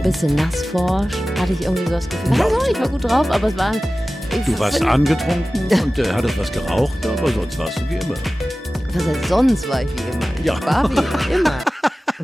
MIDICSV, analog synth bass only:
0, 0, Header, 1, 2, 480
1, 0, Start_track
1, 0, Key_signature, 2, "major"
1, 0, Tempo, 491803
1, 859, Time_signature, 4, 2, 24, 8
1, 11355, End_track
2, 0, Start_track
2, 0, Title_t, "Analog synth bass"
2, 0, Program_c, 0, 38
2, 40, Note_on_c, 0, 33, 84
2, 121, Note_off_c, 0, 33, 0
2, 281, Note_on_c, 0, 33, 89
2, 362, Note_off_c, 0, 33, 0
2, 521, Note_on_c, 0, 38, 104
2, 602, Note_off_c, 0, 38, 0
2, 760, Note_on_c, 0, 38, 103
2, 841, Note_off_c, 0, 38, 0
2, 859, Note_on_c, 0, 38, 103
2, 1442, Note_off_c, 0, 38, 0
2, 1579, Note_on_c, 0, 33, 96
2, 1696, Note_off_c, 0, 33, 0
2, 1819, Note_on_c, 0, 38, 104
2, 2025, Note_off_c, 0, 38, 0
2, 2058, Note_on_c, 0, 42, 82
2, 2176, Note_off_c, 0, 42, 0
2, 2200, Note_on_c, 0, 38, 101
2, 2511, Note_off_c, 0, 38, 0
2, 2538, Note_on_c, 0, 38, 93
2, 2656, Note_off_c, 0, 38, 0
2, 2779, Note_on_c, 0, 38, 109
2, 3362, Note_off_c, 0, 38, 0
2, 3499, Note_on_c, 0, 33, 103
2, 3616, Note_off_c, 0, 33, 0
2, 3880, Note_on_c, 0, 33, 83
2, 3961, Note_off_c, 0, 33, 0
2, 4120, Note_on_c, 0, 33, 90
2, 4201, Note_off_c, 0, 33, 0
2, 4359, Note_on_c, 0, 38, 110
2, 4441, Note_off_c, 0, 38, 0
2, 4601, Note_on_c, 0, 38, 96
2, 4682, Note_off_c, 0, 38, 0
2, 4699, Note_on_c, 0, 38, 104
2, 5282, Note_off_c, 0, 38, 0
2, 5418, Note_on_c, 0, 33, 96
2, 5536, Note_off_c, 0, 33, 0
2, 5659, Note_on_c, 0, 38, 102
2, 5865, Note_off_c, 0, 38, 0
2, 5898, Note_on_c, 0, 42, 77
2, 6016, Note_off_c, 0, 42, 0
2, 6041, Note_on_c, 0, 38, 106
2, 6274, Note_off_c, 0, 38, 0
2, 6280, Note_on_c, 0, 35, 97
2, 6361, Note_off_c, 0, 35, 0
2, 6378, Note_on_c, 0, 26, 91
2, 6496, Note_off_c, 0, 26, 0
2, 6520, Note_on_c, 0, 35, 99
2, 6601, Note_off_c, 0, 35, 0
2, 6619, Note_on_c, 0, 38, 102
2, 7202, Note_off_c, 0, 38, 0
2, 7339, Note_on_c, 0, 33, 93
2, 7456, Note_off_c, 0, 33, 0
2, 7720, Note_on_c, 0, 33, 86
2, 7801, Note_off_c, 0, 33, 0
2, 7959, Note_on_c, 0, 33, 88
2, 8041, Note_off_c, 0, 33, 0
2, 8201, Note_on_c, 0, 38, 105
2, 8282, Note_off_c, 0, 38, 0
2, 8440, Note_on_c, 0, 38, 100
2, 8522, Note_off_c, 0, 38, 0
2, 8539, Note_on_c, 0, 38, 101
2, 9122, Note_off_c, 0, 38, 0
2, 9258, Note_on_c, 0, 33, 97
2, 9376, Note_off_c, 0, 33, 0
2, 9499, Note_on_c, 0, 38, 105
2, 9705, Note_off_c, 0, 38, 0
2, 9737, Note_on_c, 0, 42, 83
2, 9855, Note_off_c, 0, 42, 0
2, 9879, Note_on_c, 0, 38, 99
2, 10191, Note_off_c, 0, 38, 0
2, 10217, Note_on_c, 0, 38, 99
2, 10335, Note_off_c, 0, 38, 0
2, 10459, Note_on_c, 0, 38, 104
2, 11042, Note_off_c, 0, 38, 0
2, 11178, Note_on_c, 0, 33, 97
2, 11296, Note_off_c, 0, 33, 0
2, 11355, End_track
0, 0, End_of_file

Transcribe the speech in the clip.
ein bisschen nassforsch, hatte ich irgendwie so das Gefühl. Weiß auch ich war gut drauf, aber es war. Ich Du warst angetrunken und äh, hattest was geraucht, aber sonst warst du wie immer. Was heißt, sonst war ich wie immer. Ich Ja. war wie immer.